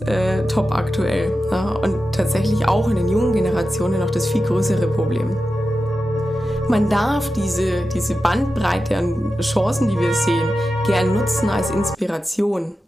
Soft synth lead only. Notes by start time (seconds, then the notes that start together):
0.13 A4
2.44 A#4
3.04 A4
3.60 A#4
4.76 A4
9.95 A#4
11.08 A4
11.65 G4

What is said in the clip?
äh, top aktuell. Ja? Und tatsächlich auch in den jungen Generationen noch das viel größere Problem. Man darf diese, diese Bandbreite an Chancen, die wir sehen, gern nutzen als Inspiration.